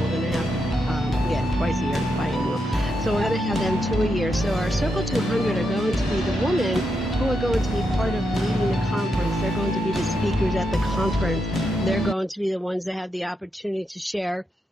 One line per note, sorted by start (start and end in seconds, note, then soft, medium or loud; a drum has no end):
0.00 0.69 B1 medium
0.00 0.70 F#2 loud
0.00 0.70 B2 loud
0.00 0.69 E5 medium
0.31 0.84 D1 loud
0.31 snare loud
0.31 open hi-hat medium
0.71 1.90 B1 medium
0.71 1.90 F#2 medium
0.71 1.89 B2 medium
0.71 1.14 F#5 medium
0.71 kick medium
1.12 1.65 B0 medium
1.12 2.33 A5 loud
1.12 kick loud
1.12 open hi-hat medium
1.51 1.90 B1 medium
1.51 1.91 F#2 medium
1.51 1.90 B2 medium
1.51 kick medium
1.91 2.45 E1 medium
1.91 2.70 B1 medium
1.91 2.70 F#2 medium
1.91 2.71 B2 loud
1.91 open hi-hat medium
1.95 snare loud
2.33 2.74 B5 loud
2.56 snare soft
2.71 3.25 D1 loud
2.71 3.90 D2 medium
2.71 3.90 A2 medium
2.71 3.91 D3 medium
2.71 3.90 A5 loud
2.71 kick loud
2.71 open hi-hat medium
3.52 4.04 F#1 loud
3.52 snare loud
3.52 open hi-hat medium
3.92 5.11 D2 medium
3.92 5.11 A2 medium
3.92 5.10 D3 medium
3.92 4.04 E5 medium
3.92 kick medium
4.33 4.86 A1 medium
4.33 5.50 D5 medium
4.33 kick loud
4.33 open hi-hat medium
4.71 5.09 D2 medium
4.71 5.11 A2 medium
4.71 5.10 D3 medium
4.71 kick medium
5.12 5.65 B1 loud
5.12 5.90 D2 medium
5.12 5.91 A2 medium
5.12 5.92 D3 medium
5.12 snare loud
5.12 open hi-hat medium
5.56 6.33 D5 medium
5.76 snare soft
5.91 6.46 B0 loud
5.91 7.10 B1 medium
5.91 7.11 F#2 loud
5.91 7.11 B2 loud
5.91 kick loud
5.91 crash loud
6.34 7.16 E5 medium
6.57 snare soft
6.73 7.25 D1 loud
6.73 snare loud
6.73 open hi-hat medium
7.13 8.32 B1 medium
7.13 8.32 F#2 medium
7.13 8.31 B2 medium
7.13 8.69 F#5 loud
7.13 kick medium
7.53 8.06 B0 loud
7.53 kick loud
7.53 open hi-hat medium
7.92 8.31 B1 medium
7.92 8.31 F#2 medium
7.92 8.30 B2 medium
7.92 kick medium
8.33 8.85 G#1 loud
8.33 9.11 B1 medium
8.33 9.12 F#2 medium
8.33 9.12 B2 loud
8.33 snare loud
8.33 open hi-hat medium
8.73 9.92 A5 loud
8.96 snare soft
9.12 9.66 A1 loud
9.12 10.30 A2 loud
9.12 10.31 E3 loud
9.12 10.32 A3 loud
9.12 kick loud
9.12 open hi-hat medium
9.93 10.45 C#1 medium
9.93 10.76 A5 loud
9.93 snare loud
9.93 open hi-hat medium
10.33 11.51 A2 medium
10.33 11.52 E3 medium
10.33 11.51 A3 loud
10.33 kick medium
10.73 11.26 E1 medium
10.73 11.15 B5 loud
10.73 kick loud
10.73 open hi-hat medium
11.12 11.51 A2 medium
11.12 11.51 E3 medium
11.12 11.50 A3 medium
11.12 11.93 E5 medium
11.12 kick medium
11.52 12.05 C#1 loud
11.52 12.14 A2 medium
11.52 12.14 E3 loud
11.52 12.14 A3 medium
11.52 snare loud
11.52 open hi-hat medium
11.93 12.14 D5 medium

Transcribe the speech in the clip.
We're going to have um, again, twice a year, biannual. So we're going to have them two a year. So our Circle 200 are going to be the women who are going to be part of leading the conference. They're going to be the speakers at the conference. They're going to be the ones that have the opportunity to share